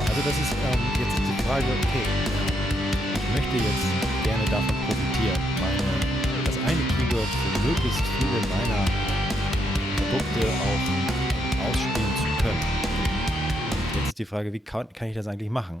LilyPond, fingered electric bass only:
\new Staff \with { instrumentName = "Fingered electric bass" } { \clef bass \time 4/4 \tempo 4 = 136 g,,8 c,8 g,,8 g,,8 g,,8 g,8 g,,8 g,,8 | g,,8 g,,8 g,,8 g,,8 g,4 g,,8 c,8 | c,8 fis,8 c,8 c,8 c,8 c8 c,8 c,8 | c,8 c,8 c,8 c,8 c4 c,8 c,8 |
g,,8 c,8 g,,8 g,,8 g,,8 g,8 g,,8 g,,8 | g,,8 g,,8 g,,8 g,,8 g,4 d,8 c,8 | c,8 fis,8 c,8 c,8 c,8 c8 c,8 d,8 | ees,,8 ees,,8 ees,,8 ees,,8 ees,4 ees,,8 cis,8 | }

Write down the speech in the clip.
Also das ist, ähm, jetzt ist die Frage, okay, ähm, ich möchte jetzt gerne davon profitieren, meine, das eine Keyword für möglichst viele meiner ähm, Produkte auch ähm, ausspielen zu können. Mhm. Und jetzt ist die Frage, wie kann, kann ich das eigentlich machen?